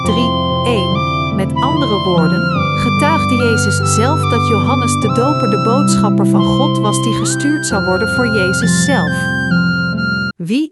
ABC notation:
X:1
M:3/4
L:1/16
Q:1/4=70
K:Ddor
V:1 name="Tin whistle"
c'3 c' d'2 z b c'2 f'2 | d'4 f'2 e'2 d'2 d'2 | e'4- e' z c'2 c'2 g'2 | f'4 a'2 g'2 f'2 f'2 |]
V:2 name="Harp" clef=bass
F,,2 C,2 D,2 A,2 D,2 F,2 | G,,2 D,2 B,2 G2 B,2 D2 | C,2 G,2 E2 c2 E2 G2 | F,,2 C,2 F,2 C2 F,2 A,2 |]
V:3 name="String section" clef=bass
[F,,C,E]12 | [G,,D,B,]12 | [C,G,E]12 | [A,,F,]12 |]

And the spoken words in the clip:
3, 1, met andere woorden, getuigde Jezus zelf dat Johannes de Doper de boodschapper van God was die gestuurd zou worden voor Jezus zelf. Wie